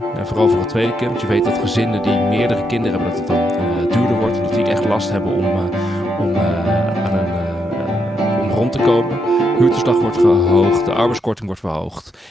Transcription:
nylon-string guitar
Already playing: D3 C4 F4 A4
0.37 C4 F4 A4
0.51 D3 C4 F4 A4
0.82 D3 C4 F4 A4
1.13 D3 C4 F4 A4
1.29 C4 F4 A4
1.44 E3 B3 D4 G4
1.59 B3 D4 G4
1.74 E3 B3 D4 G4
2.05 E3 B3 D4 G4
2.36 E3 B3 D4 G4
2.82 B3 D4 G4
2.97 E3 B3 D4 G4
3.14 B3 D4 G4
3.29 E3 B3 D4 G4
3.59 G2 F3 C4 D4
3.74 F3 C4 D4
3.90 G2 F3 C4 D4
4.20 G2 F3 C4 D4
4.50 G2 F3 C4 D4
4.80 G2 F3 C4 D4
5.26 F3 C4 D4
5.42 G2 F3 C4 D4
5.57 F3 C4 D4
5.72 G2 F3 C4 D4
6.03 G2 F3 C4 D4
6.18 F3 C4 D4
6.34 A2 G3 C4 E4
6.49 G3 C4 E4
6.64 A2 G3 C4 E4
6.94 A2 G3 C4 E4
7.25 A2 G3 C4 E4
7.71 G3 C4 E4
7.86 A2 G3 C4 E4
8.17 A2 G3 C4 E4
8.47 A2 G3 C4 E4
8.62 G3 C4 E4
8.78 D3 C4 F4 A4
9.09 D3 C4 F4 A4
9.24 C4 F4 A4
9.39 D3 C4 F4 A4
9.54 C4 F4 A4
9.69 D3 C4 F4 A4
9.85 C4 F4 A4
10.00 D3 C4 F4 A4
10.15 C4 F4 A4
10.46 C4 F4 A4
10.62 D3 C4 F4 A4
10.92 D3 C4 F4 A4

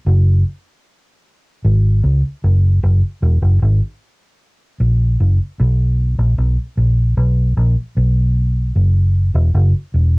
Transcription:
fingered electric bass
0.06 F#1
1.65 G#1
2.04 C#2
2.44 F#1
2.83 F#1
3.22 E1
3.42 F#1
3.62 G#1
4.80 A#1
5.20 F#1
5.60 B1
6.19 A#1
6.38 B1
6.77 A#1
7.17 B1
7.57 A#1
7.97 B1
8.75 F#1
9.34 E1
9.54 F#1
9.94 E1

